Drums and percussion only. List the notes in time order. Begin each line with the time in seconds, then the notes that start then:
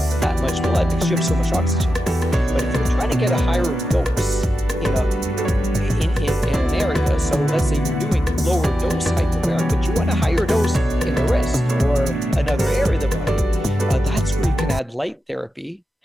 0.11 shaker
0.22 kick, shaker
0.37 shaker
0.48 cross-stick, shaker
0.64 cross-stick, shaker
0.75 kick, shaker
0.90 shaker
1.01 shaker
1.17 shaker
1.27 kick, shaker
1.43 shaker
1.54 shaker
1.69 shaker
1.80 kick, shaker
1.95 cross-stick, shaker
2.07 cross-stick, open hi-hat, shaker
2.21 cross-stick, shaker
2.33 kick, shaker
2.48 shaker
2.59 cross-stick, shaker
2.74 cross-stick, shaker
2.85 kick, shaker
3.00 shaker
3.12 shaker
3.27 shaker
3.38 kick, shaker
3.54 shaker
3.64 shaker
3.79 shaker
3.91 kick, shaker
4.06 cross-stick, shaker
4.17 open hi-hat, shaker
4.32 shaker
4.43 kick, shaker
4.58 shaker
4.69 cross-stick, shaker
4.85 cross-stick, shaker
4.96 kick, shaker
5.11 shaker
5.22 shaker
5.38 shaker
5.48 kick, shaker
5.64 shaker
5.75 shaker
5.90 shaker
6.01 kick, shaker
6.16 cross-stick, shaker
6.28 cross-stick, open hi-hat, shaker
6.42 cross-stick, shaker
6.54 kick, low conga, shaker
6.69 shaker
6.80 cross-stick, high conga, shaker
6.95 cross-stick, high conga, shaker
7.06 kick, shaker
7.21 high conga, shaker
7.33 low conga, shaker
7.48 shaker
7.59 kick, low conga, shaker
7.74 high conga, shaker
7.85 high conga, shaker
8.01 shaker
8.12 kick, low conga, shaker
8.27 cross-stick, high conga, shaker
8.38 open hi-hat, shaker
8.53 shaker
8.64 kick, low conga, shaker
8.79 shaker
8.90 cross-stick, high conga, shaker
9.06 cross-stick, high conga, shaker
9.17 kick, shaker
9.32 high conga, shaker
9.43 low conga, shaker
9.59 shaker
9.70 kick, low conga, shaker
9.85 high conga, shaker
9.96 high conga, shaker
10.11 shaker
10.22 kick, low conga, shaker
10.37 cross-stick, high conga, shaker
10.49 cross-stick, open hi-hat, shaker
10.64 cross-stick, shaker
10.75 kick, low conga, shaker
10.90 shaker
11.01 cross-stick, high conga, shaker
11.16 cross-stick, high conga, shaker
11.28 kick, shaker
11.43 high conga, shaker
11.54 low conga, shaker
11.69 shaker
11.80 kick, low conga, shaker
11.95 high conga, shaker
12.06 high conga, shaker
12.22 shaker
12.33 kick, low conga, shaker
12.48 cross-stick, high conga, shaker
12.59 open hi-hat, shaker
12.74 shaker
12.85 kick, low conga, shaker
13.00 shaker
13.12 cross-stick, high conga, shaker
13.27 cross-stick, high conga, shaker
13.38 kick, shaker
13.53 high conga, shaker
13.64 low conga, shaker
13.80 shaker
13.91 kick, low conga, shaker
14.06 high conga, shaker
14.17 high conga, shaker
14.32 shaker
14.43 kick, low conga, shaker
14.58 cross-stick, high conga, shaker
14.70 cross-stick, open hi-hat, shaker